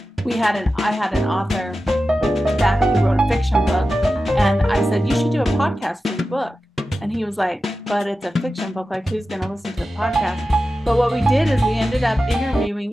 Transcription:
0.18 floor tom
0.30 snare
0.43 snare, hi-hat pedal
0.55 snare
0.66 kick
0.78 snare
0.91 snare
1.02 snare
1.13 upright bass G#2, grand piano A#3 C4 D#4 G4, brush sweep, kick, snare
1.50 upright bass F2, kick, snare, hi-hat pedal
1.73 snare
1.86 upright bass D#2, grand piano C5, kick, snare
2.09 grand piano D#5
2.21 upright bass D2, grand piano B3 D4 F4 G#4 D5, brush sweep, kick, snare
2.35 snare
2.45 grand piano D#5, snare
2.58 upright bass G1, grand piano F5, kick, snare, hi-hat pedal
2.80 grand piano B3 D4 F4 G4 F#5, snare
2.95 upright bass G#1, grand piano F5, kick, snare
3.19 grand piano G#5
3.31 upright bass C2, grand piano G5, brush sweep, kick, snare
3.54 grand piano A#3 D4 D#4 G4 G#5
3.67 upright bass D#2, grand piano F5, kick, snare, hi-hat pedal
3.79 upright bass C2
3.89 upright bass A#1, grand piano D5, snare
4.03 upright bass F2, grand piano D#5, kick, snare
4.15 upright bass D#2
4.25 upright bass C2, grand piano C5, snare
4.38 upright bass G2, grand piano D5, brush sweep, kick, snare
4.61 grand piano A#4, kick
4.74 upright bass G#2, grand piano A#3 D4 D#4 G4, kick, snare
5.10 upright bass A#2, grand piano A#3 D4 D#4 A#4, kick, snare, hi-hat pedal
5.46 upright bass G2, grand piano A#3 D4 D#4 G4, snare
5.82 hi-hat pedal
6.05 snare
6.19 high tom
6.78 mid tom
6.91 floor tom, hi-hat pedal
7.14 floor tom
7.64 snare
7.86 snare
7.99 hi-hat pedal
8.22 snare
8.35 high tom
8.58 snare
8.94 mid tom
9.06 floor tom, hi-hat pedal
9.29 snare
9.42 floor tom
9.65 snare
9.77 upright bass F2, kick, ride
10.02 grand piano F5
10.13 upright bass D#2, grand piano G#5, kick, hi-hat pedal, ride
10.26 snare
10.38 snare
10.50 upright bass D2, grand piano G#5, kick, ride
10.86 upright bass C2, kick, ride
11.09 grand piano F5, ride
11.21 upright bass G#1, kick, ride
11.26 grand piano G#5
11.45 snare
11.57 upright bass A#1, kick, hi-hat pedal, ride
11.62 grand piano G#5
11.80 snare, ride
11.94 upright bass C2, kick, ride
12.17 grand piano F5, kick
12.30 upright bass D#2, kick, snare, hi-hat pedal, ride
12.34 grand piano G5
12.53 grand piano A#3 D4 D#4 G4, kick, ride

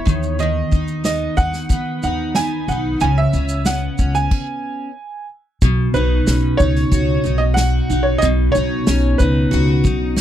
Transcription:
Already playing: steel-string acoustic guitar E3 B3 E4, upright piano C#5
0.05 upright bass D#2, steel-string acoustic guitar D#3, kick, shaker
0.23 shaker
0.39 steel-string acoustic guitar D#3, upright piano D#5, shaker
0.71 upright bass D#2, steel-string acoustic guitar D#4, kick, shaker
0.88 shaker
1.04 steel-string acoustic guitar B3, upright piano D#5, snare, shaker
1.37 upright bass D#2, steel-string acoustic guitar D#4, upright piano F#5, kick, shaker
1.54 snare, shaker
1.69 upright bass D#3, steel-string acoustic guitar B3, kick, shaker
2.03 upright bass D#2, steel-string acoustic guitar D#4, upright piano F#5, shaker
2.35 steel-string acoustic guitar B3, upright piano G#5, snare, shaker
2.68 upright bass B1, steel-string acoustic guitar D#4, upright piano F#5, shaker
3.00 upright bass C#2, steel-string acoustic guitar C#3, upright piano G#5, shaker
3.18 upright piano E5
3.33 upright bass C#2, steel-string acoustic guitar C#4, shaker
3.49 shaker
3.65 steel-string acoustic guitar B3, upright piano F#5, snare, shaker
3.98 upright bass C#2, steel-string acoustic guitar C#4, kick, shaker
4.15 upright piano G#5, shaker
4.31 kick, crash
5.62 upright bass B1, steel-string acoustic guitar B2, kick, shaker
5.94 upright bass B1, steel-string acoustic guitar D#4, upright piano B4, shaker
6.27 upright bass B1, steel-string acoustic guitar C#4, snare, shaker
6.57 upright bass C#2, steel-string acoustic guitar D#4, upright piano C#5, kick, shaker
6.76 snare
6.92 upright bass C#2, steel-string acoustic guitar F#4, kick, shaker
7.24 upright bass B1, steel-string acoustic guitar D#4, shaker
7.38 upright piano D#5
7.54 steel-string acoustic guitar F#4, upright piano F#5, snare, shaker
7.90 upright bass A#1, steel-string acoustic guitar D#4, shaker
8.03 upright piano C#5
8.18 steel-string acoustic guitar B2, upright piano D#5, shaker
8.23 upright bass B1
8.52 upright bass B1, steel-string acoustic guitar D#4, upright piano C#5, shaker
8.87 upright bass B1, steel-string acoustic guitar C#4, snare, shaker
9.18 upright bass C#2, steel-string acoustic guitar D#4, upright piano B4, kick, shaker
9.51 upright bass C#2, steel-string acoustic guitar F#4, shaker
9.84 upright bass B1, steel-string acoustic guitar D#4, kick, shaker
10.16 steel-string acoustic guitar F#4, snare

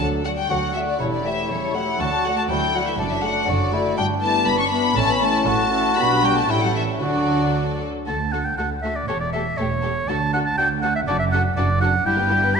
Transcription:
0.00 cello section D2, double bass section D2, viola section F#3 D4, french horn section A3, violin section A4
0.25 french horn section F#3, viola section A3 F#4, violin section F#4 D5 F#5
0.37 french horn section G3, violin section G5
0.49 double bass section D2, cello section D2, viola section F#3 D4, french horn section F#3, bassoon F#4, violin section A4 F#5
0.74 french horn section E3, viola section A3 F#4, violin section F#4 D5 E5
0.86 french horn section D3, violin section D5
0.98 double bass section E1, cello section E2, french horn section C#3, viola section G3 C#4, bassoon E4, violin section E4 A4 C#5
1.12 french horn section D3, violin section D5
1.24 french horn section E3, viola section A3 E4, violin section G4 C#5 E5
1.49 double bass section E1, cello section E2, french horn section C#3, viola section G3 C#4, violin section E4 A4 C#5
1.74 french horn section F#3, viola section A3 E4, violin section G4 C#5 F#5
1.99 double bass section D2, cello section D2, viola section F#3 D4, french horn section A3, bassoon F#4, violin section A4 A5
2.23 french horn section F#3, viola section A3 F#4, violin section F#4 D5 F#5
2.36 french horn section A3, violin section A5
2.49 cello section D2, double bass section D2, viola section F#3 D4, french horn section G3, bassoon E4, violin section A4 G5
2.74 french horn section F#3, viola section A3 F#4, violin section F#4 D5 F#5
2.87 french horn section E3, violin section E5
2.98 double bass section F#1, cello section F#2, french horn section D3, viola section F#3 D4, bassoon D4, violin section A4 D5
3.12 french horn section E3, violin section E5
3.23 french horn section F#3, viola section A3 F#4, violin section F#4 D5 F#5
3.47 double bass section F#1, cello section F#2, french horn section D3, viola section F#3 D4, bassoon F#4, violin section A4 D5
3.72 viola section A3 F#4, bassoon E4, violin section F#4 D5
3.97 double bass section G1, cello section G2, french horn section G3, bassoon D4, violin section G5
4.20 viola section G3 B3, french horn section A3, violin section E4 B4 A5
4.46 double bass section G1, cello section G2, french horn section B3, violin section B5
4.60 french horn section C#4, violin section C#6
4.71 viola section G3 B3, french horn section B3, violin section E4 B4 B5
4.95 double bass section A1, cello section A2, viola section E3 C#4, french horn section A3, bassoon C#4, violin section E4 A4 A5
5.08 french horn section B3, violin section B5
5.20 viola section E3 C#4, french horn section A3, violin section E4 A4 A5
5.46 double bass section A1, cello section A2, french horn section A3, bassoon F#4, violin section A5
5.71 viola section E3 C#4, violin section E4 A4
5.96 double bass section B1, cello section B2, viola section G3 B3, french horn section B3, violin section D4 G4 B5
6.23 french horn section G3, violin section G5
6.35 french horn section A3, violin section A5
6.48 double bass section A1, cello section A2, french horn section G3, viola section G3 C#4, violin section E4 A4 G5, bassoon E4
6.61 french horn section F#3, violin section F#5
6.74 french horn section E3, violin section E5
7.01 double bass section D2, french horn section D3, cello section D3, viola section F#3 D4, violin section F#4 A4 D5, bassoon F#4
8.07 cello section D2, double bass section D2, viola section A3, violin section F#4 A4, oboe A5
8.32 viola section A3, violin section F#4 A4, oboe F#5
8.45 oboe G5
8.58 cello section D2, double bass section D2, viola section A3, violin section F#4 A4, oboe F#5
8.82 viola section A3, violin section F#4 A4, oboe E5
8.96 oboe D5
9.08 double bass section E1, cello section E2, viola section A3, violin section G4 A4, oboe C#5
9.20 oboe D5
9.32 viola section A3, violin section G4 A4, oboe E5
9.57 double bass section E1, cello section E2, viola section A3, violin section G4 A4, oboe C#5
9.82 viola section A3, violin section G4 A4
10.08 cello section D2, double bass section D2, viola section D4, violin section F#4 A4, oboe A5
10.33 viola section D4, violin section F#4 A4, oboe F#5
10.46 oboe A5
10.57 cello section D2, double bass section D2, viola section D4, violin section F#4 A4, oboe G5
10.82 viola section D4, violin section F#4 A4, oboe F#5
10.95 oboe E5
11.07 double bass section F#1, cello section F#2, viola section D4, violin section F#4 A4, oboe D5
11.19 oboe E5
11.32 viola section D4, violin section F#4 A4, oboe F#5
11.56 double bass section F#1, cello section F#2, viola section D4, violin section F#4 A4, oboe D5
11.81 viola section D4, violin section F#4 A4, oboe F#5
12.06 double bass section G1, cello section G2, viola section G3, violin section E4 G4, oboe G5
12.18 viola section B3, violin section G4 B4
12.30 viola section G3, violin section E4 G4
12.44 viola section B3, violin section G4 B4
12.55 oboe B5

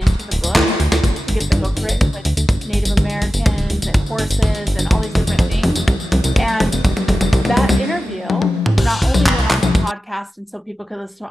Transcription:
0.07 analog synth bass D1, kick, closed hi-hat, tambourine
0.20 closed hi-hat, tambourine
0.31 analog synth bass D1, open hi-hat
0.44 analog synth bass D1, closed hi-hat, tambourine
0.55 analog synth bass D2, kick, snare, clap, closed hi-hat, tambourine
0.68 closed hi-hat, tambourine
0.80 analog synth bass D2, open hi-hat
0.92 analog synth bass D2, snare, closed hi-hat, tambourine
1.04 analog synth bass G1, kick, closed hi-hat, mid tom, tambourine
1.16 closed hi-hat, tambourine
1.28 analog synth bass G1, kick, open hi-hat
1.40 analog synth bass G1, closed hi-hat, tambourine
1.52 analog synth bass G2, kick, closed hi-hat, mid tom, tambourine
1.65 analog synth bass G1, closed hi-hat, tambourine
1.77 analog synth bass G1, open hi-hat
1.89 analog synth bass G1, closed hi-hat, tambourine
2.01 analog synth bass D2, kick, closed hi-hat, mid tom, tambourine
2.13 tambourine
2.25 analog synth bass D2, open hi-hat
2.37 analog synth bass D2, closed hi-hat, tambourine
2.49 analog synth bass G1, kick, closed hi-hat, mid tom, tambourine
2.61 closed hi-hat, tambourine
2.73 analog synth bass G1, open hi-hat
2.85 analog synth bass G1, closed hi-hat, tambourine
2.97 analog synth bass G1, kick, closed hi-hat, mid tom, tambourine
3.10 closed hi-hat, tambourine
3.22 analog synth bass G1, kick, open hi-hat
3.34 analog synth bass G1, closed hi-hat, tambourine
3.46 analog synth bass D1, kick, closed hi-hat, mid tom, tambourine
3.58 analog synth bass D1, closed hi-hat, tambourine
3.70 analog synth bass D1, open hi-hat
3.82 analog synth bass D1, closed hi-hat, tambourine
3.94 analog synth bass G1, kick, closed hi-hat, mid tom, tambourine
4.06 tambourine
4.18 analog synth bass G1, open hi-hat
4.30 analog synth bass G1, closed hi-hat, tambourine
4.43 analog synth bass G1, kick, closed hi-hat, mid tom, tambourine
4.55 closed hi-hat, tambourine
4.67 analog synth bass G1, open hi-hat
4.79 analog synth bass G1, closed hi-hat, tambourine
4.91 analog synth bass F1, kick, closed hi-hat, mid tom, tambourine
5.03 closed hi-hat, tambourine
5.15 analog synth bass F1, kick, open hi-hat, mid tom
5.27 analog synth bass F1, closed hi-hat, tambourine
5.39 analog synth bass F2, kick, closed hi-hat, mid tom, tambourine
5.51 analog synth bass F1, closed hi-hat, tambourine
5.63 analog synth bass F1, open hi-hat, mid tom
5.75 analog synth bass F1, closed hi-hat, tambourine
5.88 analog synth bass C2, kick, closed hi-hat, mid tom, tambourine
6.00 tambourine
6.12 analog synth bass C2, open hi-hat, mid tom
6.24 analog synth bass C2, closed hi-hat, tambourine
6.36 analog synth bass F1, kick, closed hi-hat, mid tom, tambourine
6.48 closed hi-hat, tambourine
6.60 analog synth bass F1, open hi-hat, mid tom
6.72 analog synth bass F1, closed hi-hat, tambourine
6.85 analog synth bass F1, kick, closed hi-hat, mid tom, tambourine
6.97 closed hi-hat, mid tom, tambourine
7.08 analog synth bass F1, kick, open hi-hat, mid tom
7.21 analog synth bass F1, closed hi-hat, mid tom, tambourine
7.33 analog synth bass C2, kick, closed hi-hat, mid tom, tambourine
7.45 analog synth bass C2, closed hi-hat, mid tom, tambourine
7.57 analog synth bass C2, open hi-hat, mid tom
7.69 analog synth bass C2, closed hi-hat, mid tom, tambourine
8.30 high tom
8.42 high tom
8.66 mid tom
8.78 analog synth bass C2, kick, closed hi-hat, crash, tambourine
8.90 closed hi-hat, tambourine
9.02 analog synth bass C2, kick, open hi-hat
9.14 analog synth bass C2, closed hi-hat, high tom, tambourine
9.26 analog synth bass G1, kick, clap, closed hi-hat, tambourine
9.39 analog synth bass C2, closed hi-hat, tambourine
9.51 analog synth bass C2, clap, open hi-hat
9.63 analog synth bass C2, closed hi-hat, high tom, tambourine
9.75 analog synth bass G1, kick, closed hi-hat, tambourine
9.87 closed hi-hat, tambourine

